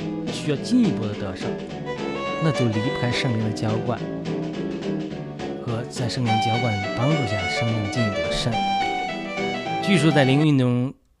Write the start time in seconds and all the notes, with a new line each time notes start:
0.00 G#2 E3 B3 D4 G#4
0.26 B2 E3 B3 D4 G#4, kick, snare, hi-hat pedal
0.44 snare
0.55 A2 D3 G3 D4 E4 A4, brush sweep, kick, snare
0.83 G2 D3 G3 D4 E4 A4, kick, snare, hi-hat pedal
1.01 snare
1.12 F#2 D3 G3 D4 E4 A4, brush sweep, kick, snare
1.40 E2 D3 G3 D4 E4 A4, kick, snare, hi-hat pedal
1.58 snare
1.69 D2 D3 F#3 A3 C#4 F#4, brush sweep, kick, snare
1.86 B4
1.97 C#2 D3 F#3 A3 C#4 F#4 A4, kick, snare, hi-hat pedal
2.15 C#5, snare
2.26 F#1 D3 F#3 A3 C#4 F#4, brush sweep, kick, snare
2.53 A1 D3 F#3 A3 C#4 F#4 D5, kick, snare, hi-hat pedal
2.72 B4, snare
2.83 G1 D3 F#3 B3 D4 G4, brush sweep, kick, snare
3.11 F#1 D3 F#3 B3 D4 G4, kick, snare, hi-hat pedal
3.28 snare
3.39 B1 D3 F#3 B3 D4 G4, brush sweep, kick, snare
3.68 G1 D3 F#3 B3 D4 G4, kick, snare, hi-hat pedal
3.86 snare
3.96 A1 E3 G3 C#4 E4 A4, brush sweep, kick, snare
4.25 B1 E3 G3 C#4 E4 A4, kick, snare, hi-hat pedal
4.42 snare
4.53 C#2 E3 G3 C#4 E4 A4, brush sweep, kick, snare
4.71 snare
4.82 D#2 E3 G3 C#4 E4 A4, kick, snare, hi-hat pedal
4.99 snare
5.10 D2 D3 F#3 A3 C#4 F#4, brush sweep, kick, snare
5.39 C#2 D3 F#3 A3 C#4 F#4, kick, snare, hi-hat pedal
5.67 D2 D3 F#3 A3 C#4 F#4, brush sweep, kick, snare
5.96 F#2 D3 F#3 A3 C#4 F#4, kick, snare, hi-hat pedal
6.13 snare
6.24 G2 D3 F#3 B3 D4 G4 G5, brush sweep, kick, snare
6.42 G2
6.52 D2 D3 F#3 B3 D4 G4 F#5, kick, snare, hi-hat pedal
6.70 D2, snare
6.81 B1 D3 F#3 B3 D4 G4 E5, brush sweep, kick, snare
6.99 B1 D5
7.09 C#2 D3 F#3 B3 D4 G4 F#5, kick, snare, hi-hat pedal
7.28 C#2 E5
7.38 D2 D3 A3 C4 F#4 A4 F#5, brush sweep, kick, snare
7.56 D2 D5
7.66 B1 D3 A3 C4 F#4 A4, kick, snare, hi-hat pedal
7.85 F#5
7.95 C2 D3 A3 C4 F#4 A4 E5, brush sweep, kick, snare
8.14 D5
8.23 D2 D3 A3 C4 F#4 A4, kick, snare, hi-hat pedal
8.41 snare
8.52 G2 G3 B3 E4 G4 G5, brush sweep, kick, snare
8.80 F#2 G3 B3 E4 G4 F#5, kick, snare, hi-hat pedal
8.97 snare
9.08 E2 G3 B3 E4 G4 E5, brush sweep, kick, snare
9.26 E2 D5
9.36 B2 G3 B3 E4 G4 F#5, kick, snare, hi-hat pedal
9.54 E5, snare
9.65 A2 C#3 E3 A3 C#4 G4 G5, brush sweep, kick, snare
9.82 E5
9.92 G2 C#3 E3 A3 C#4 G4, kick, snare, hi-hat pedal
10.11 G5, snare
10.21 F#2 C#3 E3 A3 C#4 G4 F#5, brush sweep, kick, snare
10.39 E5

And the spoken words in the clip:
需要进一步的得胜，那就离不开圣灵的浇灌和在圣灵浇灌帮助下生命的进一步的圣别。据说在灵运动